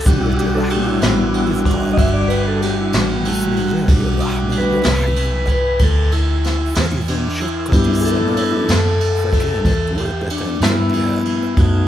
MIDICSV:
0, 0, Header, 1, 4, 480
1, 0, Start_track
1, 0, Key_signature, 1, "minor"
1, 0, Tempo, 638978
1, 44, Time_signature, 12, 3, 24, 8
1, 8917, End_track
2, 0, Start_track
2, 0, Title_t, "Tonewheel organ"
2, 0, Program_c, 0, 16
2, 40, Note_on_c, 0, 62, 47
2, 45, Note_on_c, 0, 55, 48
2, 52, Note_on_c, 0, 66, 55
2, 59, Note_on_c, 0, 67, 68
2, 157, Note_on_c, 0, 64, 70
2, 163, Note_off_c, 0, 67, 0
2, 271, Note_off_c, 0, 64, 0
2, 282, Note_on_c, 0, 67, 75
2, 394, Note_off_c, 0, 67, 0
2, 413, Note_on_c, 0, 69, 93
2, 520, Note_off_c, 0, 69, 0
2, 541, Note_on_c, 0, 67, 71
2, 641, Note_on_c, 0, 64, 80
2, 644, Note_off_c, 0, 67, 0
2, 753, Note_off_c, 0, 64, 0
2, 766, Note_on_c, 0, 59, 75
2, 775, Note_on_c, 0, 64, 77
2, 1213, Note_off_c, 0, 59, 0
2, 1234, Note_off_c, 0, 64, 0
2, 1452, Note_on_c, 0, 75, 71
2, 1481, Note_off_c, 0, 75, 0
2, 1491, Note_on_c, 0, 76, 107
2, 1598, Note_off_c, 0, 76, 0
2, 1602, Note_on_c, 0, 74, 71
2, 1713, Note_off_c, 0, 74, 0
2, 1715, Note_on_c, 0, 71, 72
2, 1829, Note_off_c, 0, 71, 0
2, 1861, Note_on_c, 0, 69, 65
2, 1963, Note_off_c, 0, 69, 0
2, 1978, Note_on_c, 0, 67, 67
2, 2081, Note_off_c, 0, 67, 0
2, 2110, Note_on_c, 0, 64, 81
2, 2207, Note_off_c, 0, 64, 0
2, 2213, Note_off_c, 0, 62, 0
2, 2222, Note_on_c, 0, 62, 85
2, 2323, Note_off_c, 0, 62, 0
2, 2346, Note_on_c, 0, 59, 64
2, 2445, Note_off_c, 0, 59, 0
2, 2468, Note_on_c, 0, 57, 79
2, 2566, Note_off_c, 0, 57, 0
2, 2600, Note_off_c, 0, 55, 0
2, 2609, Note_on_c, 0, 55, 86
2, 2696, Note_off_c, 0, 55, 0
2, 2705, Note_on_c, 0, 55, 108
2, 2894, Note_off_c, 0, 66, 0
2, 2928, Note_off_c, 0, 55, 0
2, 2937, Note_on_c, 0, 55, 50
2, 2945, Note_on_c, 0, 66, 61
2, 2946, Note_on_c, 0, 62, 47
2, 3438, Note_on_c, 0, 71, 87
2, 3618, Note_off_c, 0, 55, 0
2, 3622, Note_off_c, 0, 66, 0
2, 3623, Note_off_c, 0, 62, 0
2, 3652, Note_off_c, 0, 71, 0
2, 3664, Note_on_c, 0, 71, 66
2, 4118, Note_off_c, 0, 71, 0
2, 4144, Note_on_c, 0, 71, 77
2, 4365, Note_off_c, 0, 71, 0
2, 4387, Note_on_c, 0, 69, 75
2, 4602, Note_on_c, 0, 64, 84
2, 4607, Note_off_c, 0, 69, 0
2, 5067, Note_off_c, 0, 64, 0
2, 5333, Note_on_c, 0, 62, 96
2, 5560, Note_off_c, 0, 62, 0
2, 5573, Note_on_c, 0, 64, 78
2, 5800, Note_off_c, 0, 64, 0
2, 5805, Note_on_c, 0, 59, 48
2, 5811, Note_on_c, 0, 62, 48
2, 5822, Note_on_c, 0, 64, 56
2, 5826, Note_on_c, 0, 67, 83
2, 6010, Note_on_c, 0, 68, 62
2, 6040, Note_off_c, 0, 68, 0
2, 6047, Note_off_c, 0, 67, 0
2, 6047, Note_on_c, 0, 69, 90
2, 6494, Note_off_c, 0, 59, 0
2, 6497, Note_off_c, 0, 62, 0
2, 6503, Note_off_c, 0, 64, 0
2, 7457, Note_off_c, 0, 69, 0
2, 7513, Note_on_c, 0, 67, 73
2, 7733, Note_off_c, 0, 67, 0
2, 7745, Note_on_c, 0, 62, 85
2, 7969, Note_off_c, 0, 62, 0
2, 7980, Note_on_c, 0, 59, 87
2, 7982, Note_on_c, 0, 64, 98
2, 8674, Note_off_c, 0, 64, 0
2, 8697, Note_on_c, 0, 63, 49
2, 8703, Note_on_c, 0, 57, 50
2, 8709, Note_on_c, 0, 66, 59
2, 8905, Note_off_c, 0, 59, 0
2, 8917, Note_off_c, 0, 57, 0
2, 8917, Note_off_c, 0, 63, 0
2, 8917, Note_off_c, 0, 66, 0
2, 8917, End_track
3, 0, Start_track
3, 0, Title_t, "Fingered electric bass"
3, 0, Program_c, 1, 33
3, 47, Note_on_c, 1, 35, 77
3, 742, Note_off_c, 1, 35, 0
3, 767, Note_on_c, 1, 33, 93
3, 1462, Note_off_c, 1, 33, 0
3, 1483, Note_on_c, 1, 31, 82
3, 2180, Note_off_c, 1, 31, 0
3, 2204, Note_on_c, 1, 33, 75
3, 2900, Note_off_c, 1, 33, 0
3, 2915, Note_on_c, 1, 35, 81
3, 3615, Note_off_c, 1, 35, 0
3, 3645, Note_on_c, 1, 36, 85
3, 4341, Note_off_c, 1, 36, 0
3, 4357, Note_on_c, 1, 38, 78
3, 5057, Note_off_c, 1, 38, 0
3, 5079, Note_on_c, 1, 40, 76
3, 5779, Note_off_c, 1, 40, 0
3, 5803, Note_on_c, 1, 43, 74
3, 6501, Note_off_c, 1, 43, 0
3, 6526, Note_on_c, 1, 42, 87
3, 7224, Note_off_c, 1, 42, 0
3, 7248, Note_on_c, 1, 40, 72
3, 7946, Note_off_c, 1, 40, 0
3, 7965, Note_on_c, 1, 43, 76
3, 8666, Note_off_c, 1, 43, 0
3, 8695, Note_on_c, 1, 42, 76
3, 8917, Note_off_c, 1, 42, 0
3, 8917, End_track
4, 0, Start_track
4, 0, Title_t, "Drums"
4, 46, Note_on_c, 9, 36, 95
4, 48, Note_on_c, 9, 51, 70
4, 121, Note_off_c, 9, 36, 0
4, 123, Note_off_c, 9, 51, 0
4, 290, Note_on_c, 9, 51, 50
4, 365, Note_off_c, 9, 51, 0
4, 525, Note_on_c, 9, 51, 60
4, 600, Note_off_c, 9, 51, 0
4, 763, Note_on_c, 9, 51, 73
4, 774, Note_on_c, 9, 38, 98
4, 838, Note_off_c, 9, 51, 0
4, 849, Note_off_c, 9, 38, 0
4, 1004, Note_on_c, 9, 51, 56
4, 1079, Note_off_c, 9, 51, 0
4, 1243, Note_on_c, 9, 36, 75
4, 1245, Note_on_c, 9, 51, 62
4, 1318, Note_off_c, 9, 36, 0
4, 1320, Note_off_c, 9, 51, 0
4, 1483, Note_on_c, 9, 36, 86
4, 1488, Note_on_c, 9, 51, 83
4, 1558, Note_off_c, 9, 36, 0
4, 1563, Note_off_c, 9, 51, 0
4, 1725, Note_on_c, 9, 51, 66
4, 1800, Note_off_c, 9, 51, 0
4, 1969, Note_on_c, 9, 51, 65
4, 1980, Note_on_c, 9, 38, 31
4, 2044, Note_off_c, 9, 51, 0
4, 2055, Note_off_c, 9, 38, 0
4, 2199, Note_on_c, 9, 51, 69
4, 2211, Note_on_c, 9, 38, 97
4, 2275, Note_off_c, 9, 51, 0
4, 2286, Note_off_c, 9, 38, 0
4, 2440, Note_on_c, 9, 51, 67
4, 2515, Note_off_c, 9, 51, 0
4, 2678, Note_on_c, 9, 51, 50
4, 2753, Note_off_c, 9, 51, 0
4, 2916, Note_on_c, 9, 36, 102
4, 2916, Note_on_c, 9, 51, 77
4, 2991, Note_off_c, 9, 36, 0
4, 2991, Note_off_c, 9, 51, 0
4, 3155, Note_on_c, 9, 51, 54
4, 3230, Note_off_c, 9, 51, 0
4, 3393, Note_on_c, 9, 51, 55
4, 3468, Note_off_c, 9, 51, 0
4, 3630, Note_on_c, 9, 51, 70
4, 3642, Note_on_c, 9, 38, 99
4, 3705, Note_off_c, 9, 51, 0
4, 3717, Note_off_c, 9, 38, 0
4, 3877, Note_on_c, 9, 51, 60
4, 3952, Note_off_c, 9, 51, 0
4, 4113, Note_on_c, 9, 51, 55
4, 4114, Note_on_c, 9, 36, 65
4, 4188, Note_off_c, 9, 51, 0
4, 4190, Note_off_c, 9, 36, 0
4, 4351, Note_on_c, 9, 51, 70
4, 4355, Note_on_c, 9, 36, 78
4, 4426, Note_off_c, 9, 51, 0
4, 4430, Note_off_c, 9, 36, 0
4, 4596, Note_on_c, 9, 51, 56
4, 4671, Note_off_c, 9, 51, 0
4, 4838, Note_on_c, 9, 51, 60
4, 4849, Note_on_c, 9, 38, 31
4, 4913, Note_off_c, 9, 51, 0
4, 4924, Note_off_c, 9, 38, 0
4, 5071, Note_on_c, 9, 51, 70
4, 5082, Note_on_c, 9, 38, 89
4, 5146, Note_off_c, 9, 51, 0
4, 5157, Note_off_c, 9, 38, 0
4, 5316, Note_on_c, 9, 51, 61
4, 5391, Note_off_c, 9, 51, 0
4, 5563, Note_on_c, 9, 51, 63
4, 5638, Note_off_c, 9, 51, 0
4, 5801, Note_on_c, 9, 36, 94
4, 5804, Note_on_c, 9, 51, 75
4, 5876, Note_off_c, 9, 36, 0
4, 5879, Note_off_c, 9, 51, 0
4, 6043, Note_on_c, 9, 51, 55
4, 6118, Note_off_c, 9, 51, 0
4, 6285, Note_on_c, 9, 51, 64
4, 6360, Note_off_c, 9, 51, 0
4, 6524, Note_on_c, 9, 51, 76
4, 6535, Note_on_c, 9, 38, 87
4, 6599, Note_off_c, 9, 51, 0
4, 6611, Note_off_c, 9, 38, 0
4, 6765, Note_on_c, 9, 51, 63
4, 6840, Note_off_c, 9, 51, 0
4, 7006, Note_on_c, 9, 36, 78
4, 7007, Note_on_c, 9, 51, 65
4, 7081, Note_off_c, 9, 36, 0
4, 7082, Note_off_c, 9, 51, 0
4, 7248, Note_on_c, 9, 36, 83
4, 7249, Note_on_c, 9, 51, 69
4, 7323, Note_off_c, 9, 36, 0
4, 7324, Note_off_c, 9, 51, 0
4, 7491, Note_on_c, 9, 51, 54
4, 7566, Note_off_c, 9, 51, 0
4, 7736, Note_on_c, 9, 51, 62
4, 7811, Note_off_c, 9, 51, 0
4, 7973, Note_on_c, 9, 51, 70
4, 7984, Note_on_c, 9, 38, 93
4, 8048, Note_off_c, 9, 51, 0
4, 8059, Note_off_c, 9, 38, 0
4, 8213, Note_on_c, 9, 51, 58
4, 8288, Note_off_c, 9, 51, 0
4, 8453, Note_on_c, 9, 51, 50
4, 8528, Note_off_c, 9, 51, 0
4, 8690, Note_on_c, 9, 51, 62
4, 8692, Note_on_c, 9, 36, 96
4, 8765, Note_off_c, 9, 51, 0
4, 8768, Note_off_c, 9, 36, 0
4, 8917, End_track
0, 0, End_of_file